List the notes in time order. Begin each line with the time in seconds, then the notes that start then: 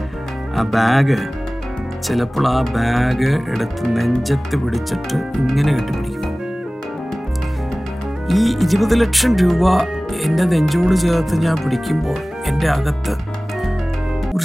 0.12 C2 G3 A#3 D4 D#4 A#4, high bongo
0.27 C4 G4, high bongo, high conga, high timbale, claves
0.43 high bongo, high conga
0.47 D4 A#4
0.57 G1, high bongo, low bongo, high conga, high timbale, low timbale
0.72 D#4 C#5, high conga, high timbale, claves
0.87 high bongo, high conga, high timbale
1.02 C#4 G4, high bongo, high conga
1.17 high bongo, high conga, high timbale, claves
1.24 G3 A#3 C#4 F4
1.32 F#1 D#4 C#5, high bongo, high conga, high timbale
1.40 G3 A#3 C#4 F4
1.47 E4 C#5, high bongo, high conga, high timbale
1.62 A#3 C4 C#4 E4 F#4, high bongo, high conga, high timbale, claves
1.77 F1, high bongo, low bongo, high conga
1.85 A#3 C4 C#4 E4
1.92 A#3 C4 C#4 F#4, high conga, high timbale
2.07 G#3 C4 D#4 G4, high bongo, high conga, high timbale, claves
2.22 high bongo, high conga
2.29 G#3 C4 D#4 G#4
2.36 D#4 C5, high bongo, high conga, high timbale
2.51 C2 G#3 C4 D4 D#4 G4 A#4, high bongo
2.65 C4 G#4, high bongo, high conga, high timbale, claves
2.82 high bongo, high conga
2.86 D4 A#4
2.96 A#1, high bongo, low bongo, high conga, high timbale, low timbale
3.06 C4 G#4
3.11 high conga, high timbale, claves
3.25 A#3 F4, high bongo, high timbale
3.41 high bongo, high conga
3.46 D4 A#4
3.56 high bongo, high conga, high timbale, claves
3.63 G#3 B3 D4 F4
3.70 F2 F4 D5, high bongo, high conga, high timbale
3.78 G#3 B3 D4 F4
3.85 high bongo, high conga, high timbale
4.00 G#3 B3 D4 F4, high bongo, high conga, high timbale, claves
4.15 D#2, high bongo, low bongo, high conga
4.23 G#3 B3 D4 F4
4.30 G#3 B3 D4 G#4, high timbale
4.45 G3 A#3 D4 F4, high bongo, high conga, high timbale, claves
4.60 high bongo, high conga
4.67 G3 A#3 D4 F4
4.74 D#4 A#4, high bongo, high conga, high timbale
4.89 A#1 G3 A#3 D4 F4 A#4, high bongo
5.04 C4 G4, high bongo, high conga, high timbale, claves
5.19 high bongo, high conga
5.33 A#1 A#3 G4, high bongo, low bongo, high conga, high timbale, low timbale
5.49 high conga, high timbale, claves
5.64 A#1 A#3 C#4 D#4 F4 A#4, high bongo, high conga, high timbale, claves
5.78 A#1 A#3 C#4 F4, high bongo, high conga, high timbale, claves
5.93 A#1 A#3 C#4 F4 A#4, high bongo, high conga, high timbale, claves
6.09 D#4 A#4
6.23 D#2 A#3 C#4 D#4, high bongo, high conga, high timbale, claves
6.38 F4 C#5
6.63 D4 A#4
6.68 D#4 C5
6.82 G3 A#3 C4 D4 D#4 A#4, high bongo, high conga, high timbale, claves
6.97 G3 A#3 C4 D#4 G#4, high bongo, high conga
7.12 high bongo, high conga, high timbale
7.27 C2 D#4 C5, high bongo
7.42 high bongo, high conga, low conga, high timbale, claves
7.57 G3 A#3 C4 D#4 G#4, high bongo, high conga, low conga
7.72 C#2, high bongo, low bongo, high conga, high timbale, low timbale
7.86 G3 A#3 C4 D#4, high conga, high timbale, claves
8.01 C#4 G#4, high bongo, high conga, high timbale
8.15 F3 G#3 B3 D#4 B4, high bongo, high conga
8.30 high bongo, high conga, high timbale, claves
8.45 G#1, high bongo, high conga, high timbale
8.54 F3 G#3 B3 D#4
8.60 high bongo, high conga, high timbale
8.74 F3 G#3 B3 C#4 D#4 G#4, high bongo, high conga, high timbale, claves
8.90 C2 F3 G#3 B3 D#4, high bongo, low bongo, high conga
9.05 D#4 B4, high conga, high timbale
9.20 G3 A#3 D4 D#4 C5, high bongo, high conga, high timbale, claves
9.34 G3 A#3 D4 D#4 G4 D#5, high bongo, high conga
9.49 G#4 D#5, high bongo, high conga, high timbale
9.64 D#2 G#4 D#5, high bongo
9.79 high bongo, high conga, low conga, high timbale, claves
9.94 G3 A#3 D4 D#4, high bongo, high conga, low conga
10.09 D2, high bongo, low bongo, high conga, high timbale, low timbale
10.23 G3 A#3 D4 D#4 G4 D#5, high conga, high timbale, claves
10.38 F#4 D5, high bongo, high conga, high timbale
10.49 high bongo
10.53 F#3 A3 C4 D#4 C5, high conga
10.68 high bongo, high conga, high timbale, claves
10.83 A1 D#4 C5, high conga, high timbale
10.88 F#3 A3 C4 D#4, low bongo
10.98 high conga, high timbale
11.08 low bongo
11.13 F#3 A3 C4 D#4 C5, high conga, high timbale, claves
11.27 G1 F#3 A3 C4 D#4, high conga, low timbale
11.37 low bongo
11.43 D4 A#4, high conga, high timbale
11.48 low bongo
11.57 G3 A#3 C4 D4 F4 G4, high bongo, high conga, high timbale, claves
11.72 G3 A#3 D4 F4 G4, high bongo, high conga
11.86 high bongo, high conga, high timbale
12.01 D2 G4 D5, high bongo
12.16 high bongo, high conga, low conga, high timbale, claves
12.31 G3 A#3 D4 F4 A#4 G5, high bongo, high conga
12.46 C2, high bongo, low bongo, high conga, high timbale, low timbale
12.60 G3 A#3 D4 G4, high conga, high timbale, claves
12.75 G#4 E5, high bongo, high conga, high timbale
12.90 G#3 A#3 D#4 E4, high bongo, high conga
13.04 high bongo, high conga, high timbale, claves
13.19 G#1, high bongo, high conga, high timbale
13.27 G#3 A#3 D#4 E4
13.34 high bongo, high conga, high timbale
13.48 G#3 A#3 D#4 E4 F#4 D#5, high bongo, high conga, high timbale, claves
13.63 F1 G#3 A#3 D#4 E4, high bongo, low bongo, high conga
13.79 E4 C#5, high conga, high timbale
13.93 G#3 C4 D#4 G4 C5, high bongo, high conga, high timbale, claves
14.09 G#3 C4 D#4 G4, high bongo, high conga
14.23 C4 G#4, high bongo, high conga, high timbale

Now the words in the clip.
ആ ബാഗ് ചിലപ്പോൾ ആ ബാഗ് എടുത്ത് നെഞ്ചത്ത് പിടിച്ചിട്ട് ഇങ്ങനെ കെട്ടിപ്പിടിക്കും. ഈ ഇരുപത് ലക്ഷം രൂപ എന്റെ നെഞ്ചോട് ചേർത്ത് ഞാൻ പിടിക്കുമ്പോൾ എന്റെ അകത്ത് ഒരു